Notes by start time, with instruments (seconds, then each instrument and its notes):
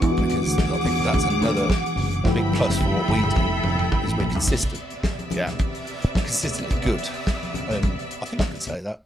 0.01 fingered electric bass E2, tine electric piano E3 G#3 B3 D4 E4, string section G#4 F#5 D6, kick, closed hi-hat, muted conga
0.11 tine electric piano F#4
0.17 kick, closed hi-hat
0.30 closed hi-hat, high conga
0.45 fingered electric bass D2, closed hi-hat
0.58 kick, snare, muted conga
0.73 closed hi-hat, high conga
0.85 fingered electric bass E2, open hi-hat, muted conga, high conga
1.00 snare, closed hi-hat, low conga
1.13 fingered electric bass D2, kick, closed hi-hat, muted conga, high conga
1.30 closed hi-hat
1.41 fingered electric bass D2, closed hi-hat
1.57 closed hi-hat
1.68 kick, snare, muted conga, high conga
1.86 closed hi-hat
1.96 fingered electric bass F#1, open hi-hat, low conga
2.13 closed hi-hat
2.23 fingered electric bass G1, tine electric piano F3 A3 B3 E4 G4, string section A4 E5 G5 B5, kick, snare
2.52 snare, muted conga, high conga
2.68 fingered electric bass F#1, snare
2.81 kick, high tom, muted conga
2.97 high conga
3.08 fingered electric bass G1, high tom, high conga
3.24 mid tom, low conga
3.36 fingered electric bass F1, kick, mid tom, muted conga, high conga
3.64 fingered electric bass F1, mid tom, muted conga
3.79 mid tom
3.92 kick, mid tom, muted conga, high conga
4.08 fingered electric bass A1
4.20 fingered electric bass A#1, floor tom, muted conga, low conga
4.35 fingered electric bass B1, floor tom
4.47 string section C3 B3 D5 E5, kick, crash, muted conga, low conga
4.62 kick, closed hi-hat
4.75 closed hi-hat
4.90 closed hi-hat
5.03 kick, snare, muted conga
5.19 closed hi-hat, high conga
5.31 closed hi-hat, muted conga, high conga
5.47 snare, closed hi-hat, low conga
5.59 kick, closed hi-hat, high conga
5.75 closed hi-hat
5.87 closed hi-hat, muted conga
6.02 closed hi-hat
6.15 kick, snare, high conga
6.31 closed hi-hat
6.43 closed hi-hat, low conga
6.58 closed hi-hat
6.71 kick, closed hi-hat, low conga
6.86 kick, closed hi-hat
6.98 closed hi-hat, muted conga
7.14 closed hi-hat
7.27 kick, snare, muted conga
7.43 closed hi-hat, high conga
7.54 closed hi-hat, muted conga, high conga
7.71 snare, closed hi-hat, low conga
7.83 kick, closed hi-hat, muted conga, high conga
7.99 closed hi-hat
8.11 closed hi-hat
8.26 closed hi-hat
8.39 kick, snare, high conga
8.55 closed hi-hat
8.67 closed hi-hat, low conga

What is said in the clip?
because I think that's another a big plus for what we do is we're consistent, Yeah. consistently good. Um, I think I can say that.